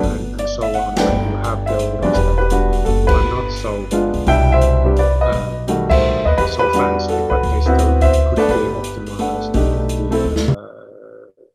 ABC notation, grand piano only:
X:1
M:3/4
L:1/8
Q:"Swing" 1/4=170
K:G
V:1 name="Grand piano"
z2 d e f [Bdg]- | [Bdg]3 [ce]2 [Bd] | [K:Em] [GB] [GB]2 z [FA] [GB]- | [GB]4- [GB] z |
[eg] [ce]2 z [Bd] [B^d]- | [B^d] z2 [ce]2 [Bd] | [GB] [GB]2 z [FA] [FB]- | [FB]3 [ce]2 [Bd] |
[GB]6- | [GB]4 z2 |]
V:2 name="Grand piano"
z4 z [F,A,B,D] | z4 z [E,,F,G,B,D] | [K:Em] z2 [G,B,DF]3 z | z4 [_A,B,D=F]2 |
[B,,G,DE]3 [G,B,DG] z2 | z2 [^D,G,A,F]3 z | z2 [G,B,DF]3 z | z [B,CEF]3 z [A,B,DA] |
z4 [A,B,Df]2 | [A,D^DG]3 [A,CEA] z2 |]